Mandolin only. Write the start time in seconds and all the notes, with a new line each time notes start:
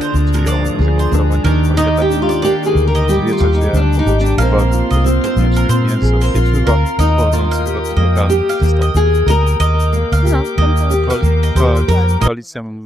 0.01 C5
0.34 A#4
0.47 D5
0.99 C5
1.45 A#4
1.77 D#5
2.29 D5
2.42 D5
2.95 D#5
3.40 F5
4.38 F5
4.91 D#5
5.24 C5
5.56 A#4
5.69 C5
6.21 C5
6.67 A#4
6.99 D#5
7.51 F5
7.97 D#5
8.49 F5
8.82 D#5
9.28 D#5
9.60 D#5
10.12 F5
10.58 D#5
11.10 F5
11.43 D#5
11.56 C5
11.89 A#4
12.21 D#5